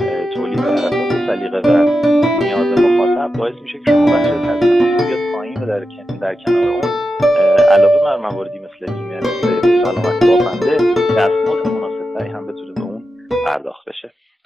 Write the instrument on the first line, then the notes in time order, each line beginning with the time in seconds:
steel-string acoustic guitar
0.00 G2 G4
0.35 B3
0.54 D3 D4
0.77 E4
0.92 G4
1.10 D3 F4
1.64 D4
1.68 D3
1.86 E4
2.03 D4
2.22 G2 E4
2.41 G4
2.56 B3
2.76 D3 F4
3.34 D3
3.87 F2 D4
4.07 E4
4.24 E2 D4
4.43 D2 E4
4.62 F4
4.80 C4
4.99 D3 A4
5.56 A2
6.09 D3
6.47 F4
6.63 D2
6.83 A4
7.20 D3 D5
7.58 D5
7.77 A2
8.30 D3
8.87 A2 G4
9.22 C#4 C5
9.43 A3 A4
9.63 F4
9.85 C5
9.96 A2
10.04 A4
10.21 F4
10.40 C5
10.53 A3
10.62 A4
10.79 F4
10.96 A4
11.09 A2 C#4
11.46 C#4
11.65 A3 C#4
12.20 A2
12.76 A3
13.31 D2 B4